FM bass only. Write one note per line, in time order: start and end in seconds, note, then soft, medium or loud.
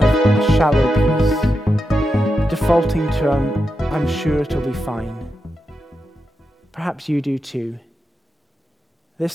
0.01 0.11 G#1 loud
0.25 0.35 G#2 loud
0.49 0.58 G#1 loud
0.72 0.82 G#1 loud
0.96 1.06 G#1 loud
1.20 1.29 G#1 medium
1.43 1.53 G#1 loud
1.67 1.77 G#2 loud
1.90 2.00 G#1 loud
2.14 2.24 G#2 medium
2.38 2.48 G#1 medium
2.61 2.71 G#1 loud
2.85 2.95 G#1 loud
3.09 3.18 G#1 medium
3.32 3.42 G#1 loud
3.56 3.66 G#2 loud
3.79 3.89 E1 loud
4.03 4.13 E2 loud
4.27 4.37 E1 loud
4.50 4.60 E1 loud
4.74 4.84 E1 loud
4.98 5.07 E1 medium
5.21 5.31 E1 medium
5.45 5.55 E2 loud
5.68 5.78 E1 loud
5.92 6.02 E2 loud
6.16 6.25 E1 loud
6.39 6.49 E1 loud
6.63 6.73 E1 medium
6.86 6.96 E1 medium
7.10 7.20 E1 medium
7.34 7.44 E2 loud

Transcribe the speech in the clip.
a, a shallow peace, defaulting to, um, I'm sure it'll be fine. Perhaps you do too. This